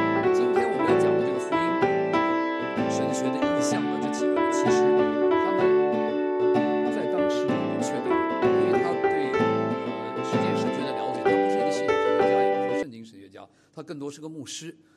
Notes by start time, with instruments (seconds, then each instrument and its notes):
Already playing: steel-string acoustic guitar A2 E3 G3 C4 E4 A4, grand piano E4
0.16 grand piano G4
0.23 steel-string acoustic guitar G3 C4 E4 A4, grand piano F#4
0.40 steel-string acoustic guitar G3 C4 E4 A4
0.56 grand piano G4
0.72 steel-string acoustic guitar G3 C4 E4 A4
0.79 grand piano E4
0.88 steel-string acoustic guitar A2 E3 G3 C4 E4 A4, grand piano F#4
1.19 steel-string acoustic guitar G3 C4 E4 A4
1.34 steel-string acoustic guitar G3 C4 E4 A4
1.52 grand piano E4
1.66 steel-string acoustic guitar G3 C4 E4 A4
1.81 steel-string acoustic guitar A2 E3 G3 C4 E4 A4, grand piano G4
2.12 steel-string acoustic guitar G3 C4 E4 A4, grand piano E4
2.28 steel-string acoustic guitar G3 C4 E4 A4
2.59 steel-string acoustic guitar G3 C4 E4 A4
2.76 steel-string acoustic guitar A2 E3 G3 C4 E4 A4, grand piano C4
3.09 steel-string acoustic guitar G3 C4 E4 A4
3.24 steel-string acoustic guitar G3 C4 E4 A4
3.42 grand piano D4
3.57 steel-string acoustic guitar G3 C4 E4 A4
3.71 steel-string acoustic guitar D3 A3 D4 F#4 A4
4.02 steel-string acoustic guitar A3 D4 F#4 A4
4.18 steel-string acoustic guitar D4 F#4 A4
4.36 grand piano E4
4.49 steel-string acoustic guitar D4 F#4 A4
4.65 steel-string acoustic guitar D3 A3 D4 F#4 A4, grand piano F#4
4.97 steel-string acoustic guitar A3 D4 F#4 A4, grand piano D4
5.12 steel-string acoustic guitar D4 F#4 A4
5.21 grand piano F#4
5.31 grand piano E4
5.44 steel-string acoustic guitar D4 F#4 A4
5.58 steel-string acoustic guitar D3 A3 D4 F#4 A4, grand piano F#4
5.92 steel-string acoustic guitar A3 D4 F#4 A4
6.08 steel-string acoustic guitar D4 F#4 A4
6.39 steel-string acoustic guitar D4 F#4 A4
6.54 steel-string acoustic guitar D3 A3 D4 F#4 A4
6.85 steel-string acoustic guitar A3 D4 F#4 A4
7.00 steel-string acoustic guitar D4 F#4 A4
7.18 grand piano D4
7.31 steel-string acoustic guitar D4 F#4 A4
7.48 steel-string acoustic guitar A2 E3 G3 C4 E4 A4
7.79 steel-string acoustic guitar G3 C4 E4 A4
7.96 steel-string acoustic guitar G3 C4 E4 A4
8.06 grand piano F#4
8.10 grand piano E4
8.29 steel-string acoustic guitar G3 C4 E4 A4
8.42 steel-string acoustic guitar A2 E3 G3 C4 E4 A4, grand piano F#4
8.73 steel-string acoustic guitar G3 C4 E4 A4, grand piano G4
8.92 steel-string acoustic guitar G3 C4 E4 A4
9.04 grand piano G4
9.22 steel-string acoustic guitar G3 C4 E4 A4
9.34 grand piano A4
9.39 steel-string acoustic guitar A2 E3 G3 C4 E4 A4
9.70 steel-string acoustic guitar G3 C4 E4 A4
9.86 steel-string acoustic guitar G3 C4 E4 A4
10.16 steel-string acoustic guitar G3 C4 E4 A4
10.32 steel-string acoustic guitar A2 E3 G3 C4 E4 A4
10.65 steel-string acoustic guitar G3 C4 E4 A4
10.78 steel-string acoustic guitar G3 C4 E4 A4
11.12 steel-string acoustic guitar G3 C4 E4 A4
11.25 steel-string acoustic guitar G3 D4 G4 B4, grand piano G4
11.58 steel-string acoustic guitar G3 D4 G4 B4
11.73 steel-string acoustic guitar D4 G4 B4
11.88 grand piano A4
12.05 steel-string acoustic guitar D4 G4 B4
12.19 steel-string acoustic guitar G3 D4 G4 B4, grand piano G4
12.52 steel-string acoustic guitar G3 D4 G4 B4
12.69 steel-string acoustic guitar D4 G4 B4